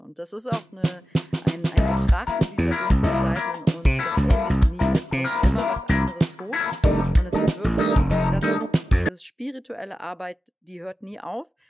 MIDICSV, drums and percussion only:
0, 0, Header, 1, 2, 480
1, 0, Start_track
1, 0, Tempo, 632911
1, 1347, Time_signature, 4, 2, 24, 8
1, 6892, End_track
2, 0, Start_track
2, 0, Title_t, "Drums"
2, 395, Note_on_c, 9, 38, 47
2, 470, Note_off_c, 9, 38, 0
2, 634, Note_on_c, 9, 38, 70
2, 710, Note_off_c, 9, 38, 0
2, 872, Note_on_c, 9, 38, 76
2, 948, Note_off_c, 9, 38, 0
2, 1007, Note_on_c, 9, 38, 60
2, 1083, Note_off_c, 9, 38, 0
2, 1113, Note_on_c, 9, 38, 87
2, 1189, Note_off_c, 9, 38, 0
2, 1244, Note_on_c, 9, 38, 73
2, 1320, Note_off_c, 9, 38, 0
2, 1342, Note_on_c, 9, 42, 70
2, 1346, Note_on_c, 9, 36, 101
2, 1418, Note_off_c, 9, 42, 0
2, 1422, Note_off_c, 9, 36, 0
2, 1484, Note_on_c, 9, 38, 23
2, 1560, Note_off_c, 9, 38, 0
2, 1580, Note_on_c, 9, 42, 62
2, 1584, Note_on_c, 9, 36, 89
2, 1656, Note_off_c, 9, 42, 0
2, 1660, Note_off_c, 9, 36, 0
2, 1719, Note_on_c, 9, 42, 42
2, 1726, Note_on_c, 9, 38, 30
2, 1795, Note_off_c, 9, 42, 0
2, 1802, Note_off_c, 9, 38, 0
2, 1828, Note_on_c, 9, 42, 92
2, 1829, Note_on_c, 9, 38, 110
2, 1904, Note_off_c, 9, 42, 0
2, 1905, Note_off_c, 9, 38, 0
2, 2066, Note_on_c, 9, 42, 78
2, 2142, Note_off_c, 9, 42, 0
2, 2199, Note_on_c, 9, 42, 51
2, 2201, Note_on_c, 9, 36, 75
2, 2275, Note_off_c, 9, 42, 0
2, 2277, Note_off_c, 9, 36, 0
2, 2313, Note_on_c, 9, 42, 69
2, 2389, Note_off_c, 9, 42, 0
2, 2543, Note_on_c, 9, 42, 69
2, 2551, Note_on_c, 9, 38, 31
2, 2619, Note_off_c, 9, 42, 0
2, 2627, Note_off_c, 9, 38, 0
2, 2686, Note_on_c, 9, 42, 45
2, 2762, Note_off_c, 9, 42, 0
2, 2783, Note_on_c, 9, 42, 72
2, 2785, Note_on_c, 9, 38, 93
2, 2859, Note_off_c, 9, 42, 0
2, 2861, Note_off_c, 9, 38, 0
2, 2921, Note_on_c, 9, 36, 76
2, 2997, Note_off_c, 9, 36, 0
2, 3027, Note_on_c, 9, 42, 71
2, 3103, Note_off_c, 9, 42, 0
2, 3155, Note_on_c, 9, 42, 39
2, 3165, Note_on_c, 9, 38, 27
2, 3231, Note_off_c, 9, 42, 0
2, 3241, Note_off_c, 9, 38, 0
2, 3262, Note_on_c, 9, 42, 80
2, 3266, Note_on_c, 9, 36, 89
2, 3338, Note_off_c, 9, 42, 0
2, 3342, Note_off_c, 9, 36, 0
2, 3405, Note_on_c, 9, 38, 26
2, 3406, Note_on_c, 9, 42, 29
2, 3481, Note_off_c, 9, 38, 0
2, 3481, Note_off_c, 9, 42, 0
2, 3502, Note_on_c, 9, 42, 72
2, 3507, Note_on_c, 9, 36, 91
2, 3578, Note_off_c, 9, 42, 0
2, 3583, Note_off_c, 9, 36, 0
2, 3637, Note_on_c, 9, 42, 44
2, 3645, Note_on_c, 9, 38, 32
2, 3713, Note_off_c, 9, 42, 0
2, 3721, Note_off_c, 9, 38, 0
2, 3752, Note_on_c, 9, 42, 93
2, 3753, Note_on_c, 9, 38, 110
2, 3828, Note_off_c, 9, 42, 0
2, 3829, Note_off_c, 9, 38, 0
2, 3992, Note_on_c, 9, 42, 81
2, 4067, Note_off_c, 9, 42, 0
2, 4119, Note_on_c, 9, 42, 46
2, 4120, Note_on_c, 9, 36, 66
2, 4127, Note_on_c, 9, 38, 27
2, 4195, Note_off_c, 9, 42, 0
2, 4196, Note_off_c, 9, 36, 0
2, 4203, Note_off_c, 9, 38, 0
2, 4236, Note_on_c, 9, 42, 74
2, 4312, Note_off_c, 9, 42, 0
2, 4360, Note_on_c, 9, 42, 32
2, 4436, Note_off_c, 9, 42, 0
2, 4460, Note_on_c, 9, 42, 70
2, 4468, Note_on_c, 9, 38, 35
2, 4536, Note_off_c, 9, 42, 0
2, 4544, Note_off_c, 9, 38, 0
2, 4606, Note_on_c, 9, 42, 48
2, 4682, Note_off_c, 9, 42, 0
2, 4706, Note_on_c, 9, 42, 77
2, 4708, Note_on_c, 9, 38, 94
2, 4782, Note_off_c, 9, 42, 0
2, 4784, Note_off_c, 9, 38, 0
2, 4951, Note_on_c, 9, 42, 73
2, 5027, Note_off_c, 9, 42, 0
2, 5084, Note_on_c, 9, 42, 43
2, 5094, Note_on_c, 9, 38, 30
2, 5159, Note_off_c, 9, 42, 0
2, 5170, Note_off_c, 9, 38, 0
2, 5184, Note_on_c, 9, 42, 83
2, 5185, Note_on_c, 9, 36, 96
2, 5260, Note_off_c, 9, 42, 0
2, 5261, Note_off_c, 9, 36, 0
2, 5331, Note_on_c, 9, 38, 21
2, 5332, Note_on_c, 9, 42, 29
2, 5407, Note_off_c, 9, 38, 0
2, 5408, Note_off_c, 9, 42, 0
2, 5422, Note_on_c, 9, 42, 64
2, 5425, Note_on_c, 9, 36, 83
2, 5498, Note_off_c, 9, 42, 0
2, 5501, Note_off_c, 9, 36, 0
2, 5557, Note_on_c, 9, 42, 45
2, 5565, Note_on_c, 9, 38, 32
2, 5633, Note_off_c, 9, 42, 0
2, 5641, Note_off_c, 9, 38, 0
2, 5670, Note_on_c, 9, 42, 97
2, 5671, Note_on_c, 9, 38, 112
2, 5746, Note_off_c, 9, 42, 0
2, 5747, Note_off_c, 9, 38, 0
2, 5791, Note_on_c, 9, 42, 34
2, 5866, Note_off_c, 9, 42, 0
2, 5902, Note_on_c, 9, 42, 86
2, 5978, Note_off_c, 9, 42, 0
2, 6034, Note_on_c, 9, 42, 53
2, 6038, Note_on_c, 9, 36, 74
2, 6110, Note_off_c, 9, 42, 0
2, 6113, Note_off_c, 9, 36, 0
2, 6148, Note_on_c, 9, 42, 75
2, 6224, Note_off_c, 9, 42, 0
2, 6380, Note_on_c, 9, 42, 73
2, 6388, Note_on_c, 9, 38, 39
2, 6456, Note_off_c, 9, 42, 0
2, 6464, Note_off_c, 9, 38, 0
2, 6527, Note_on_c, 9, 42, 43
2, 6602, Note_off_c, 9, 42, 0
2, 6626, Note_on_c, 9, 42, 72
2, 6628, Note_on_c, 9, 38, 107
2, 6702, Note_off_c, 9, 42, 0
2, 6704, Note_off_c, 9, 38, 0
2, 6759, Note_on_c, 9, 36, 78
2, 6835, Note_off_c, 9, 36, 0
2, 6869, Note_on_c, 9, 42, 72
2, 6892, Note_off_c, 9, 42, 0
2, 6892, End_track
0, 0, End_of_file